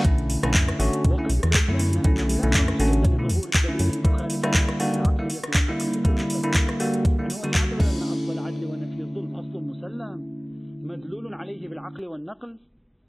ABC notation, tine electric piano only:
X:1
M:4/4
L:1/16
Q:"Swing 16ths" 1/4=120
K:Bm
V:1 name="Tine electric piano"
[D,A,CE]3 [D,A,CE]3 [D,A,CF]3 [D,A,CE] z3 [D,A,CE]3 | [D,A,CE]3 [D,A,CE]3 [D,A,CF]3 [D,A,CE] z3 [D,A,CE]3 | [D,G,^A,E]3 [D,G,A,E]3 [D,G,A,F]3 [D,G,A,E] z3 [D,G,A,E]3 | [D,G,^A,E]3 [D,G,A,E]3 [D,G,A,F]3 [D,G,A,E] z [D,G,A,F]3 [D,=A,CE]2- |
[D,A,CE]16- | [D,A,CE]16 |]